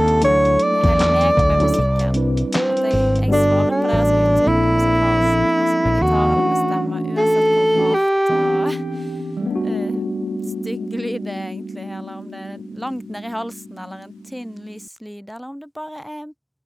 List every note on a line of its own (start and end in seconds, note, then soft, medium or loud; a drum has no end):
0.00 0.24 D#2 loud
0.00 0.20 A#3 medium
0.00 0.24 A#3 medium
0.00 0.24 C4 medium
0.00 0.23 D4 medium
0.00 0.24 F4 medium
0.00 0.24 G4 medium
0.00 0.23 A4 medium
0.00 0.24 A4 medium
0.00 0.20 D5 medium
0.00 0.19 A5 medium
0.00 0.20 C6 medium
0.08 closed hi-hat soft
0.21 0.55 D2 loud
0.21 0.29 E3 medium
0.21 1.35 A3 medium
0.21 1.35 D4 medium
0.21 1.36 E4 medium
0.21 0.65 C#5 loud
0.21 closed hi-hat medium
0.25 1.37 F#3 loud
0.25 1.36 A4 loud
0.45 closed hi-hat soft
0.59 2.16 D5 loud
0.59 closed hi-hat medium
0.83 1.29 E2 medium
0.83 kick medium
0.83 snare soft
0.83 closed hi-hat soft
0.99 snare loud
0.99 clap medium
0.99 closed hi-hat medium
1.21 closed hi-hat medium
1.37 1.70 D2 medium
1.37 kick loud
1.37 closed hi-hat medium
1.59 1.75 F#3 loud
1.59 1.76 C#4 medium
1.59 1.76 D4 medium
1.59 1.77 E4 medium
1.59 closed hi-hat soft
1.64 1.77 A4 loud
1.74 closed hi-hat medium
1.78 2.42 C2 loud
1.99 closed hi-hat medium
2.13 3.14 G3 medium
2.13 3.14 C4 medium
2.13 3.15 D4 medium
2.13 3.15 E4 medium
2.13 closed hi-hat medium
2.17 3.16 B4 medium
2.37 closed hi-hat soft
2.52 3.27 C4 medium
2.52 snare loud
2.52 clap medium
2.52 closed hi-hat loud
2.77 closed hi-hat soft
2.91 3.31 G#1 loud
2.91 open hi-hat soft
3.15 closed hi-hat soft
3.28 3.63 G1 loud
3.28 4.44 G3 loud
3.28 4.45 B3 medium
3.28 4.45 D4 medium
3.28 4.46 F#4 medium
3.33 3.67 D4 loud
3.33 4.47 A4 loud
3.71 4.49 D4 medium
3.93 4.37 A1 medium
4.44 5.42 A#1 loud
4.44 5.08 F3 medium
4.44 5.09 A#3 medium
4.44 5.10 C4 medium
4.44 5.10 D4 medium
4.44 6.04 E4 loud
4.48 5.11 A4 medium
5.20 6.21 F3 medium
5.20 6.22 A#3 medium
5.20 6.22 C4 medium
5.20 5.31 C#4 soft
5.25 6.23 A4 medium
5.30 6.26 D4 medium
5.85 5.97 A#1 loud
6.01 6.32 D#2 loud
6.01 6.91 F#4 medium
6.36 7.49 E3 medium
6.36 7.50 A3 medium
6.36 7.51 C#4 medium
6.36 7.51 D4 medium
6.40 6.47 E4 medium
6.47 7.55 F#4 medium
7.17 7.96 A4 loud
7.75 7.91 E3 medium
7.75 7.91 A3 medium
7.75 7.92 C#4 medium
7.75 7.92 D4 medium
7.79 7.93 F#4 medium
7.95 8.70 G4 medium
8.29 9.29 E3 medium
8.29 9.30 B3 soft
8.29 9.30 C4 medium
8.29 9.31 D4 medium
8.33 9.32 G4 medium
9.37 12.67 G3 medium
9.41 12.71 A3 medium
9.46 12.76 B3 medium
9.51 12.81 D4 medium
9.55 12.85 F#4 medium